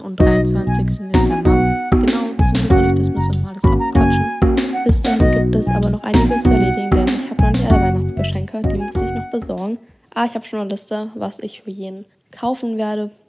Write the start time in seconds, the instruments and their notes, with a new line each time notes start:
0.20 fingered electric bass B1, synth stab B3 D#4 F#4, flute D#5, kick
0.67 fingered electric bass B1, flute G#5
1.14 fingered electric bass A#1, synth stab B3 D#4 F#4, flute A#5, kick, snare
1.30 flute G#5
1.45 fingered electric bass B1, synth stab B3 D#4 F#4, flute F#5, kick
1.92 synth stab B3 D#4 F#4, kick, cross-stick
2.08 snare
2.39 fingered electric bass B1, flute G#5, kick
2.55 snare
2.70 fingered electric bass F#1, synth stab A#3 C#4 F#4, flute F#5, kick, closed hi-hat
3.17 fingered electric bass F#1, flute A#5
3.33 closed hi-hat
3.64 fingered electric bass G#1, synth stab A#3 C#4 F#4, flute B5, kick
3.80 flute A#5
3.95 fingered electric bass F#1, synth stab A#3 C#4 F#4, flute G#5, kick, closed hi-hat
4.42 synth stab A#3 C#4 F#4, kick, cross-stick
4.57 snare, closed hi-hat
4.73 flute F#5
4.89 kick
5.04 flute F#5, snare
5.20 fingered electric bass B1, synth stab B3 D#4 F#4, flute D#5, kick, closed hi-hat
5.67 fingered electric bass B1, flute G#5
5.83 closed hi-hat
6.13 fingered electric bass A#1, synth stab B3 D#4 F#4, flute A#5, kick, snare
6.29 flute G#5
6.45 fingered electric bass B1, synth stab B3 D#4 F#4, flute F#5, kick, closed hi-hat
6.91 synth stab B3 D#4 F#4, kick, cross-stick
7.07 snare, closed hi-hat
7.39 fingered electric bass B1, flute G#5, kick
7.54 snare
7.70 fingered electric bass F#1, synth stab A#3 C#4 F#4, flute F#5, kick, closed hi-hat
8.17 fingered electric bass F#1, flute E5
8.33 closed hi-hat
8.63 fingered electric bass G#1, synth stab A#3 C#4 F#4, flute D#5, kick
8.79 flute G#5
8.95 fingered electric bass F#1, synth stab A#3 C#4 F#4, flute F#5, kick, closed hi-hat
9.41 synth stab A#3 C#4 F#4, kick, cross-stick
9.57 snare, closed hi-hat
9.73 flute E5
9.89 kick
10.05 flute F#5, snare